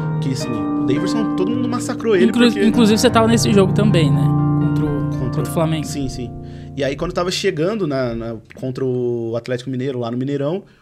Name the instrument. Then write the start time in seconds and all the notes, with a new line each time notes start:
harp
Already playing: D#1 D#2 D#3 G3 A#3 D#4 G4 A#4 C5 D#5
0.40 G3 D4 D#5
0.96 G3 D4 C5
1.52 A#2
2.13 G3 D4
2.73 A#1 A#4
2.90 F2
3.09 A#2
3.28 D3
3.49 F3
3.69 A#3
3.90 C4
4.13 D4
4.38 F4
4.61 A#4
4.86 C5
5.13 D5
5.40 F5